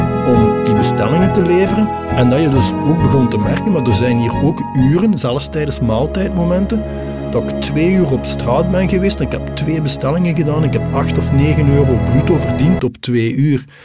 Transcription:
Already playing: harp E2, french horn section G#3 B3, viola section G#4, clarinet E5, flute section G#5
0.15 harp B2
0.33 double bass section E1, cello section E2, harp G#3, violin section E5 G#5
0.56 harp G#4
0.75 double bass section E1, cello section E2, viola section F#4, harp B4, violin section E5 G#5
0.99 harp G#4
1.20 double bass section E1, cello section E2, violin section E5 G#5, harp G#5
1.44 harp B5
1.63 double bass section E1, cello section E2, french horn section G#3 B3, viola section E4, violin section E5 G#5, clarinet E5, harp G#5, flute section G#5
1.88 harp G#4
2.09 double bass section E1, cello section E2, harp G#3, violin section E5 G#5, clarinet F#5
2.33 harp B2
2.54 double bass section F#1, harp F#2, cello section F#2, french horn section G#3 A#3, viola section D#4, violin section C#5 G#5 A#5, clarinet G#5, flute section A#5
2.77 harp C#3
2.98 double bass section F#1, cello section F#2, harp G#3, violin section C#5 G#5 A#5
3.22 harp G#4
3.43 double bass section F#1, cello section F#2, french horn section G#3 A#3, viola section C#4, harp A#4, violin section C#5 G#5 A#5, clarinet G#5, flute section A#5
3.67 harp G#4
3.88 double bass section F#1, cello section F#2, violin section C#5 G#5 A#5, harp G#5
4.12 harp A#5
4.33 double bass section F#1, cello section F#2, violin section C#5 G#5 A#5, harp G#5
4.57 harp G#4
4.78 double bass section F#1, cello section F#2, harp G#3, violin section C#5 G#5 A#5
5.02 harp C#3
5.23 double bass section C#2, cello section C#2, harp C#3, viola section C#4 E4, violin section G#4 D#5
5.45 harp C#4
5.67 harp G#3
5.89 harp E4
6.11 harp D#5
6.33 harp E4
6.54 harp D#5
6.76 harp E4
6.97 harp G#3
7.18 harp C#4
7.40 harp G#3
7.61 harp C#4
7.82 harp C#3
8.03 harp G#3
8.24 harp C#4
8.45 harp E4
8.65 harp D#5
8.86 harp E4
9.07 harp D#5
9.28 harp E4
9.49 harp G#3
9.71 harp C#4
9.91 harp G#3
10.13 harp C#4
10.33 double bass section E1, cello section E2, harp E3, viola section B3 E4, violin section G#4 E5
10.54 harp G#3
10.76 harp E4
10.96 harp B4
11.18 harp G#4
11.39 harp B4
11.61 harp G#4
11.81 harp B4
12.03 harp E4
12.25 harp G#3
12.47 harp E4
12.69 harp G#3

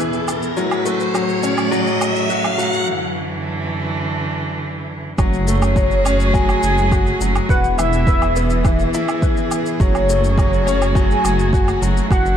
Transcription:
Already playing: string quartet E2 B2 G#4, upright piano B3 E4 B4, riser
0.00 upright piano E3
0.13 shaker
0.28 low woodblock, shaker
0.43 shaker
0.57 string quartet A2 F#3, upright piano F#3, shaker
0.71 low woodblock, shaker
0.85 upright piano A3, shaker
1.00 shaker
1.14 upright piano F#3, low woodblock, shaker
1.29 shaker
1.43 upright piano C#4, shaker
1.58 low woodblock, shaker
1.71 upright piano F#3, shaker
1.87 shaker
2.01 low woodblock, shaker
2.16 shaker
2.29 upright piano F#4, shaker
2.44 low woodblock, shaker
2.58 upright piano F#3, shaker
2.73 shaker
2.88 string quartet F#2 D3 E3
5.18 detuned saw bass F#1, upright piano F#3, string quartet A3 F#4 G#4, soft synth lead C#5, kick, low woodblock, shaker
5.33 shaker
5.47 upright piano A3, shaker
5.62 low woodblock, shaker
5.76 upright piano F#3, kick, shaker
5.91 shaker
6.05 upright piano C#4, low woodblock, shaker
6.20 shaker
6.34 upright piano F#3, soft synth lead G#5, kick, shaker
6.49 low woodblock, shaker
6.63 detuned saw bass F#1, shaker
6.78 shaker
6.92 upright piano F#4, kick, low woodblock, shaker
7.07 shaker
7.21 detuned saw bass F#1, upright piano F#3, shaker
7.36 low woodblock, shaker
7.49 detuned saw bass E1, string quartet E3 B3 G#4, upright piano B4, soft synth lead F#5, kick, shaker
7.64 shaker
7.78 upright piano E3, soft synth lead E5, low woodblock, shaker
7.93 shaker
8.07 upright piano B4, kick, shaker
8.22 low woodblock, shaker
8.36 upright piano B3, shaker
8.50 shaker
8.65 upright piano E3, kick, low woodblock, shaker
8.79 shaker
8.94 upright piano E4, shaker
9.08 low woodblock, shaker
9.22 upright piano E3, kick, shaker
9.37 shaker
9.51 low woodblock, shaker
9.66 shaker
9.80 detuned saw bass F#1, upright piano F#3, string quartet A3 F#4, soft synth lead C#5, kick, shaker
9.95 low woodblock, shaker
10.09 upright piano A3, shaker
10.24 shaker
10.38 upright piano F#3, kick, low woodblock, shaker
10.53 shaker
10.67 upright piano C#4, shaker
10.82 low woodblock, shaker
10.95 upright piano F#3, soft synth lead G#5, kick, shaker
11.11 shaker
11.24 detuned saw bass F#1, low woodblock, shaker
11.39 shaker
11.53 upright piano F#4, kick, shaker
11.68 low woodblock, shaker
11.82 detuned saw bass F#1, upright piano F#3, shaker
11.97 shaker
12.11 detuned saw bass F#1, string quartet F#3 D4 E4, upright piano F#4, soft synth lead F#5, kick, low woodblock, shaker
12.26 shaker

